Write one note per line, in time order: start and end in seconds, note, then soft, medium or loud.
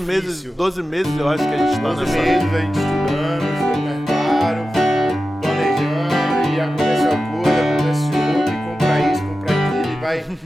1.04 1.36 D3 medium
1.37 1.57 D3 medium
1.37 1.57 A3 medium
1.37 1.57 D4 medium
1.37 1.57 F#4 medium
1.58 1.72 D4 medium
1.58 1.71 F#4 medium
1.72 2.37 A2 medium
2.05 2.24 D3 medium
2.05 2.25 A3 medium
2.05 2.25 D4 medium
2.05 2.25 F#4 medium
2.26 2.39 D4 soft
2.26 2.38 F#4 medium
2.40 3.04 G2 medium
2.74 3.06 D3 medium
2.74 3.06 G3 medium
2.74 3.07 B3 medium
2.74 3.07 G4 medium
3.08 3.39 D3 medium
3.40 3.59 D3 medium
3.40 3.60 G3 medium
3.40 3.60 B3 medium
3.40 3.59 G4 medium
3.60 3.74 B3 soft
3.60 3.73 G4 medium
3.74 4.05 D3 medium
4.07 4.27 D3 medium
4.07 4.27 A3 medium
4.07 4.27 D4 medium
4.07 4.26 F#4 loud
4.27 4.42 D4 soft
4.27 4.40 F#4 medium
4.41 5.06 A2 medium
4.74 5.07 D3 medium
4.74 5.07 A3 medium
4.74 5.08 D4 medium
4.74 5.08 F#4 loud
5.09 5.74 G2 medium
5.43 5.62 D3 medium
5.43 5.63 G3 medium
5.43 5.63 B3 medium
5.43 5.61 G4 medium
5.62 5.77 B3 soft
5.62 5.76 G4 medium
5.77 6.08 D3 medium
6.10 6.30 D3 medium
6.10 6.30 G3 medium
6.10 6.30 B3 medium
6.10 6.29 G4 medium
6.30 6.45 B3 medium
6.30 6.43 G4 medium
6.44 6.76 D3 medium
6.78 6.97 D3 medium
6.78 6.98 A3 medium
6.78 6.98 D4 medium
6.78 6.97 F#4 medium
6.98 7.12 D4 medium
6.98 7.11 F#4 medium
7.11 7.76 A2 medium
7.44 7.77 D3 medium
7.44 7.78 A3 medium
7.44 7.78 D4 medium
7.44 7.78 F#4 loud
7.79 8.11 D3 loud
8.12 8.32 D3 medium
8.12 8.32 A3 medium
8.12 8.33 D4 medium
8.12 8.31 F#4 loud
8.32 8.47 D4 soft
8.32 8.46 F#4 medium
8.47 9.12 A2 medium
8.80 9.00 D3 medium
8.80 9.00 A3 medium
8.80 9.01 D4 loud
8.80 8.98 F#4 loud
8.99 9.14 D4 soft
8.99 9.13 F#4 medium
9.15 9.80 G2 medium
9.48 9.68 D3 medium
9.48 9.68 G3 medium
9.48 9.68 B3 medium
9.48 9.67 G4 medium
9.69 9.83 B3 soft
9.69 9.82 G4 medium
9.84 10.07 B2 medium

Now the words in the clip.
difícil. meses, 12 meses eu acho que a gente está 12 nessa. meses a gente estudando, estudando mercado, planejando e acontece uma coisa, acontece outra, e compra isso, compra aquilo, e vai